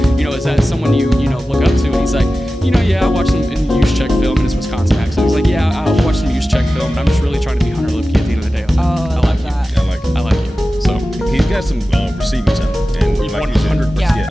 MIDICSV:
0, 0, Header, 1, 4, 480
1, 0, Start_track
1, 0, Key_signature, -5, "major"
1, 0, Tempo, 540541
1, 36, Time_signature, 4, 2, 24, 8
1, 12688, End_track
2, 0, Start_track
2, 0, Title_t, "FM electric piano"
2, 0, Program_c, 0, 5
2, 0, Note_on_c, 0, 59, 93
2, 0, Note_on_c, 0, 61, 97
2, 0, Note_on_c, 0, 65, 95
2, 0, Note_on_c, 0, 68, 93
2, 0, Note_on_c, 0, 73, 105
2, 563, Note_off_c, 0, 59, 0
2, 564, Note_off_c, 0, 61, 0
2, 565, Note_off_c, 0, 65, 0
2, 566, Note_off_c, 0, 68, 0
2, 566, Note_off_c, 0, 73, 0
2, 751, Note_on_c, 0, 59, 97
2, 752, Note_on_c, 0, 61, 91
2, 755, Note_on_c, 0, 65, 85
2, 755, Note_on_c, 0, 68, 85
2, 758, Note_on_c, 0, 73, 114
2, 1136, Note_off_c, 0, 59, 0
2, 1137, Note_off_c, 0, 61, 0
2, 1138, Note_off_c, 0, 65, 0
2, 1138, Note_off_c, 0, 68, 0
2, 1140, Note_off_c, 0, 73, 0
2, 1361, Note_on_c, 0, 59, 90
2, 1361, Note_on_c, 0, 61, 86
2, 1363, Note_on_c, 0, 65, 86
2, 1366, Note_on_c, 0, 68, 86
2, 1367, Note_on_c, 0, 73, 103
2, 1701, Note_off_c, 0, 61, 0
2, 1703, Note_off_c, 0, 65, 0
2, 1708, Note_off_c, 0, 73, 0
2, 1711, Note_on_c, 0, 58, 105
2, 1712, Note_on_c, 0, 61, 84
2, 1713, Note_on_c, 0, 65, 89
2, 1715, Note_off_c, 0, 59, 0
2, 1715, Note_on_c, 0, 66, 94
2, 1717, Note_off_c, 0, 68, 0
2, 1719, Note_on_c, 0, 73, 111
2, 2484, Note_off_c, 0, 58, 0
2, 2485, Note_off_c, 0, 61, 0
2, 2485, Note_off_c, 0, 65, 0
2, 2486, Note_off_c, 0, 66, 0
2, 2488, Note_off_c, 0, 73, 0
2, 2671, Note_on_c, 0, 58, 107
2, 2673, Note_on_c, 0, 61, 102
2, 2676, Note_on_c, 0, 65, 85
2, 2676, Note_on_c, 0, 66, 97
2, 2677, Note_on_c, 0, 73, 123
2, 3056, Note_off_c, 0, 58, 0
2, 3057, Note_off_c, 0, 61, 0
2, 3059, Note_off_c, 0, 65, 0
2, 3059, Note_off_c, 0, 66, 0
2, 3060, Note_off_c, 0, 73, 0
2, 3276, Note_on_c, 0, 58, 100
2, 3279, Note_on_c, 0, 61, 92
2, 3280, Note_on_c, 0, 65, 88
2, 3282, Note_on_c, 0, 66, 86
2, 3285, Note_on_c, 0, 72, 101
2, 3626, Note_off_c, 0, 65, 0
2, 3630, Note_off_c, 0, 72, 0
2, 3632, Note_off_c, 0, 58, 0
2, 3633, Note_on_c, 0, 56, 94
2, 3634, Note_off_c, 0, 61, 0
2, 3634, Note_on_c, 0, 60, 94
2, 3635, Note_off_c, 0, 66, 0
2, 3636, Note_on_c, 0, 63, 93
2, 3636, Note_on_c, 0, 65, 95
2, 3640, Note_on_c, 0, 72, 112
2, 4405, Note_off_c, 0, 56, 0
2, 4406, Note_off_c, 0, 60, 0
2, 4407, Note_off_c, 0, 63, 0
2, 4407, Note_off_c, 0, 65, 0
2, 4409, Note_off_c, 0, 72, 0
2, 4591, Note_on_c, 0, 56, 104
2, 4592, Note_on_c, 0, 60, 92
2, 4594, Note_on_c, 0, 63, 90
2, 4597, Note_on_c, 0, 65, 96
2, 4598, Note_on_c, 0, 68, 115
2, 4977, Note_off_c, 0, 56, 0
2, 4977, Note_off_c, 0, 60, 0
2, 4978, Note_off_c, 0, 63, 0
2, 4979, Note_off_c, 0, 65, 0
2, 4980, Note_off_c, 0, 68, 0
2, 5075, Note_on_c, 0, 82, 67
2, 5194, Note_off_c, 0, 82, 0
2, 5199, Note_on_c, 0, 56, 99
2, 5202, Note_on_c, 0, 60, 84
2, 5202, Note_on_c, 0, 63, 88
2, 5202, Note_on_c, 0, 80, 73
2, 5204, Note_on_c, 0, 65, 92
2, 5206, Note_on_c, 0, 75, 105
2, 5307, Note_off_c, 0, 80, 0
2, 5315, Note_on_c, 0, 77, 75
2, 5571, Note_off_c, 0, 56, 0
2, 5573, Note_off_c, 0, 60, 0
2, 5573, Note_off_c, 0, 63, 0
2, 5574, Note_off_c, 0, 65, 0
2, 5575, Note_off_c, 0, 75, 0
2, 5762, Note_off_c, 0, 77, 0
2, 5788, Note_on_c, 0, 51, 59
2, 5793, Note_on_c, 0, 53, 52
2, 5795, Note_on_c, 0, 75, 107
2, 5799, Note_on_c, 0, 58, 67
2, 6019, Note_off_c, 0, 75, 0
2, 6034, Note_on_c, 0, 73, 99
2, 6276, Note_on_c, 0, 70, 106
2, 6282, Note_off_c, 0, 73, 0
2, 6384, Note_off_c, 0, 70, 0
2, 6477, Note_off_c, 0, 51, 0
2, 6479, Note_off_c, 0, 53, 0
2, 6482, Note_off_c, 0, 58, 0
2, 6512, Note_on_c, 0, 68, 89
2, 6753, Note_on_c, 0, 51, 50
2, 6754, Note_on_c, 0, 53, 49
2, 6756, Note_on_c, 0, 65, 84
2, 6759, Note_on_c, 0, 58, 55
2, 6761, Note_off_c, 0, 68, 0
2, 6916, Note_on_c, 0, 63, 84
2, 6920, Note_off_c, 0, 65, 0
2, 6970, Note_off_c, 0, 51, 0
2, 6971, Note_off_c, 0, 53, 0
2, 6973, Note_off_c, 0, 58, 0
2, 7077, Note_on_c, 0, 61, 80
2, 7080, Note_off_c, 0, 63, 0
2, 7523, Note_off_c, 0, 61, 0
2, 7712, Note_on_c, 0, 51, 61
2, 7717, Note_on_c, 0, 53, 59
2, 7723, Note_on_c, 0, 59, 68
2, 8039, Note_off_c, 0, 51, 0
2, 8041, Note_off_c, 0, 53, 0
2, 8044, Note_off_c, 0, 59, 0
2, 8676, Note_on_c, 0, 73, 98
2, 8915, Note_on_c, 0, 51, 47
2, 8917, Note_on_c, 0, 71, 79
2, 8920, Note_on_c, 0, 53, 46
2, 8922, Note_on_c, 0, 59, 56
2, 8923, Note_off_c, 0, 73, 0
2, 9131, Note_off_c, 0, 51, 0
2, 9134, Note_off_c, 0, 53, 0
2, 9135, Note_off_c, 0, 59, 0
2, 9156, Note_on_c, 0, 70, 89
2, 9163, Note_off_c, 0, 71, 0
2, 9393, Note_on_c, 0, 68, 90
2, 9403, Note_off_c, 0, 70, 0
2, 9629, Note_on_c, 0, 53, 63
2, 9635, Note_on_c, 0, 56, 60
2, 9636, Note_on_c, 0, 66, 95
2, 9641, Note_on_c, 0, 58, 75
2, 9642, Note_off_c, 0, 68, 0
2, 9795, Note_on_c, 0, 65, 83
2, 9800, Note_off_c, 0, 66, 0
2, 9867, Note_off_c, 0, 65, 0
2, 9955, Note_on_c, 0, 70, 96
2, 10402, Note_off_c, 0, 70, 0
2, 10580, Note_off_c, 0, 53, 0
2, 10584, Note_off_c, 0, 56, 0
2, 10587, Note_off_c, 0, 58, 0
2, 10591, Note_on_c, 0, 53, 55
2, 10595, Note_on_c, 0, 56, 46
2, 10595, Note_on_c, 0, 77, 89
2, 10598, Note_on_c, 0, 58, 50
2, 10809, Note_off_c, 0, 53, 0
2, 10811, Note_off_c, 0, 56, 0
2, 10813, Note_off_c, 0, 58, 0
2, 10819, Note_off_c, 0, 77, 0
2, 10834, Note_on_c, 0, 75, 89
2, 11058, Note_off_c, 0, 75, 0
2, 11076, Note_on_c, 0, 73, 108
2, 11319, Note_on_c, 0, 70, 90
2, 11323, Note_off_c, 0, 73, 0
2, 11540, Note_off_c, 0, 70, 0
2, 11555, Note_on_c, 0, 68, 97
2, 11715, Note_on_c, 0, 72, 90
2, 11720, Note_off_c, 0, 68, 0
2, 11864, Note_off_c, 0, 72, 0
2, 11878, Note_on_c, 0, 75, 99
2, 12032, Note_on_c, 0, 51, 68
2, 12036, Note_on_c, 0, 56, 59
2, 12041, Note_on_c, 0, 60, 66
2, 12323, Note_off_c, 0, 75, 0
2, 12522, Note_on_c, 0, 80, 117
2, 12683, Note_off_c, 0, 80, 0
2, 12688, Note_off_c, 0, 51, 0
2, 12688, Note_off_c, 0, 56, 0
2, 12688, Note_off_c, 0, 60, 0
2, 12688, End_track
3, 0, Start_track
3, 0, Title_t, "Analog synth bass"
3, 0, Program_c, 1, 38
3, 35, Note_on_c, 1, 37, 110
3, 219, Note_off_c, 1, 37, 0
3, 400, Note_on_c, 1, 49, 102
3, 487, Note_off_c, 1, 49, 0
3, 516, Note_on_c, 1, 46, 95
3, 755, Note_on_c, 1, 44, 91
3, 769, Note_off_c, 1, 46, 0
3, 940, Note_off_c, 1, 44, 0
3, 997, Note_on_c, 1, 49, 47
3, 1048, Note_off_c, 1, 49, 0
3, 1123, Note_on_c, 1, 49, 112
3, 1209, Note_off_c, 1, 49, 0
3, 1360, Note_on_c, 1, 37, 90
3, 1448, Note_off_c, 1, 37, 0
3, 1473, Note_on_c, 1, 37, 98
3, 1658, Note_off_c, 1, 37, 0
3, 1714, Note_on_c, 1, 30, 94
3, 2083, Note_off_c, 1, 30, 0
3, 2321, Note_on_c, 1, 42, 95
3, 2408, Note_off_c, 1, 42, 0
3, 2436, Note_on_c, 1, 41, 81
3, 2620, Note_off_c, 1, 41, 0
3, 2671, Note_on_c, 1, 30, 93
3, 2857, Note_off_c, 1, 30, 0
3, 3150, Note_on_c, 1, 30, 99
3, 3337, Note_off_c, 1, 30, 0
3, 3395, Note_on_c, 1, 34, 90
3, 3579, Note_off_c, 1, 34, 0
3, 3630, Note_on_c, 1, 29, 94
3, 3816, Note_off_c, 1, 29, 0
3, 3878, Note_on_c, 1, 29, 113
3, 4061, Note_off_c, 1, 29, 0
3, 4240, Note_on_c, 1, 41, 107
3, 4328, Note_off_c, 1, 41, 0
3, 4356, Note_on_c, 1, 39, 96
3, 4540, Note_off_c, 1, 39, 0
3, 4597, Note_on_c, 1, 36, 94
3, 4781, Note_off_c, 1, 36, 0
3, 4839, Note_on_c, 1, 41, 51
3, 4889, Note_off_c, 1, 41, 0
3, 4964, Note_on_c, 1, 41, 111
3, 5050, Note_off_c, 1, 41, 0
3, 5207, Note_on_c, 1, 44, 88
3, 5292, Note_off_c, 1, 44, 0
3, 5315, Note_on_c, 1, 32, 104
3, 5499, Note_off_c, 1, 32, 0
3, 5558, Note_on_c, 1, 36, 94
3, 5741, Note_off_c, 1, 36, 0
3, 5796, Note_on_c, 1, 37, 102
3, 5980, Note_off_c, 1, 37, 0
3, 6165, Note_on_c, 1, 37, 83
3, 6251, Note_off_c, 1, 37, 0
3, 6276, Note_on_c, 1, 37, 96
3, 6460, Note_off_c, 1, 37, 0
3, 6516, Note_on_c, 1, 34, 99
3, 6798, Note_off_c, 1, 34, 0
3, 6992, Note_on_c, 1, 39, 83
3, 7178, Note_off_c, 1, 39, 0
3, 7362, Note_on_c, 1, 37, 88
3, 7449, Note_off_c, 1, 37, 0
3, 7472, Note_on_c, 1, 37, 95
3, 7571, Note_off_c, 1, 37, 0
3, 7600, Note_on_c, 1, 36, 105
3, 7688, Note_off_c, 1, 36, 0
3, 7715, Note_on_c, 1, 37, 116
3, 7899, Note_off_c, 1, 37, 0
3, 8081, Note_on_c, 1, 37, 109
3, 8168, Note_off_c, 1, 37, 0
3, 8195, Note_on_c, 1, 35, 82
3, 8380, Note_off_c, 1, 35, 0
3, 8430, Note_on_c, 1, 35, 94
3, 8714, Note_off_c, 1, 35, 0
3, 8914, Note_on_c, 1, 37, 88
3, 9099, Note_off_c, 1, 37, 0
3, 9393, Note_on_c, 1, 30, 90
3, 9763, Note_off_c, 1, 30, 0
3, 10000, Note_on_c, 1, 30, 91
3, 10088, Note_off_c, 1, 30, 0
3, 10115, Note_on_c, 1, 30, 83
3, 10299, Note_off_c, 1, 30, 0
3, 10352, Note_on_c, 1, 30, 87
3, 10635, Note_off_c, 1, 30, 0
3, 10834, Note_on_c, 1, 29, 88
3, 11019, Note_off_c, 1, 29, 0
3, 11201, Note_on_c, 1, 30, 96
3, 11289, Note_off_c, 1, 30, 0
3, 11314, Note_on_c, 1, 29, 109
3, 11412, Note_off_c, 1, 29, 0
3, 11440, Note_on_c, 1, 28, 110
3, 11528, Note_off_c, 1, 28, 0
3, 11555, Note_on_c, 1, 29, 104
3, 11739, Note_off_c, 1, 29, 0
3, 11921, Note_on_c, 1, 29, 86
3, 12009, Note_off_c, 1, 29, 0
3, 12034, Note_on_c, 1, 34, 89
3, 12271, Note_on_c, 1, 32, 83
3, 12285, Note_off_c, 1, 34, 0
3, 12555, Note_off_c, 1, 32, 0
3, 12688, End_track
4, 0, Start_track
4, 0, Title_t, "Drums"
4, 35, Note_on_c, 9, 42, 89
4, 36, Note_on_c, 9, 36, 109
4, 123, Note_off_c, 9, 42, 0
4, 124, Note_off_c, 9, 36, 0
4, 158, Note_on_c, 9, 42, 57
4, 247, Note_off_c, 9, 42, 0
4, 277, Note_on_c, 9, 42, 84
4, 366, Note_off_c, 9, 42, 0
4, 400, Note_on_c, 9, 42, 46
4, 489, Note_off_c, 9, 42, 0
4, 516, Note_on_c, 9, 36, 120
4, 522, Note_on_c, 9, 38, 119
4, 605, Note_off_c, 9, 36, 0
4, 611, Note_off_c, 9, 38, 0
4, 646, Note_on_c, 9, 42, 45
4, 735, Note_off_c, 9, 42, 0
4, 757, Note_on_c, 9, 42, 59
4, 846, Note_off_c, 9, 42, 0
4, 883, Note_on_c, 9, 42, 60
4, 971, Note_off_c, 9, 42, 0
4, 992, Note_on_c, 9, 42, 86
4, 997, Note_on_c, 9, 36, 122
4, 1081, Note_off_c, 9, 42, 0
4, 1086, Note_off_c, 9, 36, 0
4, 1118, Note_on_c, 9, 42, 52
4, 1207, Note_off_c, 9, 42, 0
4, 1236, Note_on_c, 9, 42, 71
4, 1325, Note_off_c, 9, 42, 0
4, 1364, Note_on_c, 9, 42, 55
4, 1452, Note_off_c, 9, 42, 0
4, 1474, Note_on_c, 9, 36, 117
4, 1480, Note_on_c, 9, 38, 125
4, 1562, Note_off_c, 9, 36, 0
4, 1569, Note_off_c, 9, 38, 0
4, 1597, Note_on_c, 9, 42, 56
4, 1686, Note_off_c, 9, 42, 0
4, 1714, Note_on_c, 9, 42, 78
4, 1803, Note_off_c, 9, 42, 0
4, 1843, Note_on_c, 9, 42, 49
4, 1931, Note_off_c, 9, 42, 0
4, 1955, Note_on_c, 9, 36, 98
4, 1955, Note_on_c, 9, 42, 83
4, 2044, Note_off_c, 9, 36, 0
4, 2044, Note_off_c, 9, 42, 0
4, 2080, Note_on_c, 9, 42, 60
4, 2169, Note_off_c, 9, 42, 0
4, 2200, Note_on_c, 9, 42, 78
4, 2289, Note_off_c, 9, 42, 0
4, 2321, Note_on_c, 9, 42, 52
4, 2410, Note_off_c, 9, 42, 0
4, 2436, Note_on_c, 9, 36, 115
4, 2441, Note_on_c, 9, 38, 113
4, 2524, Note_off_c, 9, 36, 0
4, 2530, Note_off_c, 9, 38, 0
4, 2567, Note_on_c, 9, 42, 43
4, 2656, Note_off_c, 9, 42, 0
4, 2678, Note_on_c, 9, 42, 58
4, 2767, Note_off_c, 9, 42, 0
4, 2804, Note_on_c, 9, 42, 67
4, 2893, Note_off_c, 9, 42, 0
4, 2914, Note_on_c, 9, 42, 93
4, 2917, Note_on_c, 9, 36, 110
4, 3003, Note_off_c, 9, 42, 0
4, 3006, Note_off_c, 9, 36, 0
4, 3043, Note_on_c, 9, 42, 54
4, 3131, Note_off_c, 9, 42, 0
4, 3159, Note_on_c, 9, 42, 81
4, 3248, Note_off_c, 9, 42, 0
4, 3288, Note_on_c, 9, 42, 54
4, 3377, Note_off_c, 9, 42, 0
4, 3396, Note_on_c, 9, 36, 127
4, 3405, Note_on_c, 9, 38, 127
4, 3485, Note_off_c, 9, 36, 0
4, 3493, Note_off_c, 9, 38, 0
4, 3522, Note_on_c, 9, 42, 55
4, 3611, Note_off_c, 9, 42, 0
4, 3636, Note_on_c, 9, 42, 84
4, 3725, Note_off_c, 9, 42, 0
4, 3765, Note_on_c, 9, 42, 58
4, 3854, Note_off_c, 9, 42, 0
4, 3877, Note_on_c, 9, 36, 108
4, 3878, Note_on_c, 9, 42, 92
4, 3965, Note_off_c, 9, 36, 0
4, 3967, Note_off_c, 9, 42, 0
4, 4004, Note_on_c, 9, 42, 58
4, 4093, Note_off_c, 9, 42, 0
4, 4122, Note_on_c, 9, 42, 86
4, 4210, Note_off_c, 9, 42, 0
4, 4242, Note_on_c, 9, 42, 49
4, 4331, Note_off_c, 9, 42, 0
4, 4357, Note_on_c, 9, 36, 127
4, 4363, Note_on_c, 9, 38, 111
4, 4446, Note_off_c, 9, 36, 0
4, 4452, Note_off_c, 9, 38, 0
4, 4489, Note_on_c, 9, 42, 49
4, 4578, Note_off_c, 9, 42, 0
4, 4602, Note_on_c, 9, 42, 54
4, 4691, Note_off_c, 9, 42, 0
4, 4726, Note_on_c, 9, 42, 64
4, 4815, Note_off_c, 9, 42, 0
4, 4835, Note_on_c, 9, 42, 88
4, 4839, Note_on_c, 9, 36, 120
4, 4924, Note_off_c, 9, 42, 0
4, 4928, Note_off_c, 9, 36, 0
4, 4961, Note_on_c, 9, 42, 58
4, 5050, Note_off_c, 9, 42, 0
4, 5078, Note_on_c, 9, 42, 73
4, 5167, Note_off_c, 9, 42, 0
4, 5206, Note_on_c, 9, 42, 56
4, 5295, Note_off_c, 9, 42, 0
4, 5316, Note_on_c, 9, 36, 127
4, 5324, Note_on_c, 9, 38, 127
4, 5405, Note_off_c, 9, 36, 0
4, 5413, Note_off_c, 9, 38, 0
4, 5441, Note_on_c, 9, 42, 55
4, 5530, Note_off_c, 9, 42, 0
4, 5558, Note_on_c, 9, 46, 78
4, 5647, Note_off_c, 9, 46, 0
4, 5686, Note_on_c, 9, 42, 49
4, 5774, Note_off_c, 9, 42, 0
4, 5797, Note_on_c, 9, 36, 107
4, 5797, Note_on_c, 9, 49, 91
4, 5886, Note_off_c, 9, 36, 0
4, 5886, Note_off_c, 9, 49, 0
4, 5920, Note_on_c, 9, 42, 53
4, 6009, Note_off_c, 9, 42, 0
4, 6040, Note_on_c, 9, 42, 80
4, 6129, Note_off_c, 9, 42, 0
4, 6162, Note_on_c, 9, 42, 44
4, 6251, Note_off_c, 9, 42, 0
4, 6277, Note_on_c, 9, 36, 123
4, 6282, Note_on_c, 9, 38, 108
4, 6366, Note_off_c, 9, 36, 0
4, 6371, Note_off_c, 9, 38, 0
4, 6407, Note_on_c, 9, 42, 43
4, 6496, Note_off_c, 9, 42, 0
4, 6519, Note_on_c, 9, 42, 56
4, 6607, Note_off_c, 9, 42, 0
4, 6644, Note_on_c, 9, 42, 66
4, 6733, Note_off_c, 9, 42, 0
4, 6751, Note_on_c, 9, 42, 85
4, 6757, Note_on_c, 9, 36, 112
4, 6840, Note_off_c, 9, 42, 0
4, 6846, Note_off_c, 9, 36, 0
4, 6880, Note_on_c, 9, 42, 56
4, 6969, Note_off_c, 9, 42, 0
4, 7000, Note_on_c, 9, 42, 75
4, 7089, Note_off_c, 9, 42, 0
4, 7128, Note_on_c, 9, 42, 55
4, 7217, Note_off_c, 9, 42, 0
4, 7236, Note_on_c, 9, 36, 127
4, 7243, Note_on_c, 9, 38, 119
4, 7325, Note_off_c, 9, 36, 0
4, 7332, Note_off_c, 9, 38, 0
4, 7363, Note_on_c, 9, 42, 53
4, 7452, Note_off_c, 9, 42, 0
4, 7477, Note_on_c, 9, 42, 85
4, 7566, Note_off_c, 9, 42, 0
4, 7604, Note_on_c, 9, 42, 50
4, 7693, Note_off_c, 9, 42, 0
4, 7716, Note_on_c, 9, 36, 109
4, 7717, Note_on_c, 9, 42, 88
4, 7805, Note_off_c, 9, 36, 0
4, 7805, Note_off_c, 9, 42, 0
4, 7839, Note_on_c, 9, 42, 61
4, 7928, Note_off_c, 9, 42, 0
4, 7960, Note_on_c, 9, 42, 81
4, 8049, Note_off_c, 9, 42, 0
4, 8082, Note_on_c, 9, 42, 53
4, 8171, Note_off_c, 9, 42, 0
4, 8196, Note_on_c, 9, 36, 118
4, 8202, Note_on_c, 9, 38, 108
4, 8285, Note_off_c, 9, 36, 0
4, 8291, Note_off_c, 9, 38, 0
4, 8324, Note_on_c, 9, 42, 45
4, 8413, Note_off_c, 9, 42, 0
4, 8436, Note_on_c, 9, 42, 59
4, 8525, Note_off_c, 9, 42, 0
4, 8562, Note_on_c, 9, 42, 68
4, 8651, Note_off_c, 9, 42, 0
4, 8670, Note_on_c, 9, 42, 85
4, 8677, Note_on_c, 9, 36, 114
4, 8759, Note_off_c, 9, 42, 0
4, 8765, Note_off_c, 9, 36, 0
4, 8800, Note_on_c, 9, 42, 60
4, 8888, Note_off_c, 9, 42, 0
4, 8917, Note_on_c, 9, 42, 73
4, 9006, Note_off_c, 9, 42, 0
4, 9046, Note_on_c, 9, 42, 57
4, 9134, Note_off_c, 9, 42, 0
4, 9156, Note_on_c, 9, 36, 122
4, 9164, Note_on_c, 9, 38, 127
4, 9244, Note_off_c, 9, 36, 0
4, 9253, Note_off_c, 9, 38, 0
4, 9281, Note_on_c, 9, 42, 55
4, 9370, Note_off_c, 9, 42, 0
4, 9396, Note_on_c, 9, 42, 80
4, 9485, Note_off_c, 9, 42, 0
4, 9525, Note_on_c, 9, 42, 48
4, 9614, Note_off_c, 9, 42, 0
4, 9636, Note_on_c, 9, 36, 107
4, 9637, Note_on_c, 9, 42, 89
4, 9725, Note_off_c, 9, 36, 0
4, 9726, Note_off_c, 9, 42, 0
4, 9760, Note_on_c, 9, 42, 56
4, 9849, Note_off_c, 9, 42, 0
4, 9881, Note_on_c, 9, 42, 80
4, 9970, Note_off_c, 9, 42, 0
4, 10002, Note_on_c, 9, 42, 52
4, 10091, Note_off_c, 9, 42, 0
4, 10116, Note_on_c, 9, 36, 119
4, 10121, Note_on_c, 9, 38, 111
4, 10204, Note_off_c, 9, 36, 0
4, 10210, Note_off_c, 9, 38, 0
4, 10245, Note_on_c, 9, 42, 46
4, 10333, Note_off_c, 9, 42, 0
4, 10356, Note_on_c, 9, 42, 52
4, 10445, Note_off_c, 9, 42, 0
4, 10484, Note_on_c, 9, 42, 62
4, 10572, Note_off_c, 9, 42, 0
4, 10591, Note_on_c, 9, 42, 94
4, 10597, Note_on_c, 9, 36, 117
4, 10680, Note_off_c, 9, 42, 0
4, 10686, Note_off_c, 9, 36, 0
4, 10720, Note_on_c, 9, 42, 51
4, 10809, Note_off_c, 9, 42, 0
4, 10837, Note_on_c, 9, 42, 77
4, 10925, Note_off_c, 9, 42, 0
4, 10963, Note_on_c, 9, 42, 53
4, 11052, Note_off_c, 9, 42, 0
4, 11074, Note_on_c, 9, 36, 120
4, 11080, Note_on_c, 9, 38, 125
4, 11163, Note_off_c, 9, 36, 0
4, 11169, Note_off_c, 9, 38, 0
4, 11199, Note_on_c, 9, 42, 56
4, 11287, Note_off_c, 9, 42, 0
4, 11313, Note_on_c, 9, 42, 87
4, 11402, Note_off_c, 9, 42, 0
4, 11442, Note_on_c, 9, 42, 51
4, 11531, Note_off_c, 9, 42, 0
4, 11554, Note_on_c, 9, 42, 88
4, 11555, Note_on_c, 9, 36, 115
4, 11642, Note_off_c, 9, 42, 0
4, 11644, Note_off_c, 9, 36, 0
4, 11678, Note_on_c, 9, 42, 56
4, 11767, Note_off_c, 9, 42, 0
4, 11797, Note_on_c, 9, 42, 89
4, 11886, Note_off_c, 9, 42, 0
4, 11918, Note_on_c, 9, 42, 51
4, 12007, Note_off_c, 9, 42, 0
4, 12035, Note_on_c, 9, 36, 121
4, 12039, Note_on_c, 9, 38, 115
4, 12124, Note_off_c, 9, 36, 0
4, 12128, Note_off_c, 9, 38, 0
4, 12164, Note_on_c, 9, 42, 44
4, 12253, Note_off_c, 9, 42, 0
4, 12273, Note_on_c, 9, 42, 59
4, 12362, Note_off_c, 9, 42, 0
4, 12400, Note_on_c, 9, 42, 63
4, 12489, Note_off_c, 9, 42, 0
4, 12511, Note_on_c, 9, 42, 98
4, 12517, Note_on_c, 9, 36, 119
4, 12600, Note_off_c, 9, 42, 0
4, 12606, Note_off_c, 9, 36, 0
4, 12639, Note_on_c, 9, 42, 54
4, 12688, Note_off_c, 9, 42, 0
4, 12688, End_track
0, 0, End_of_file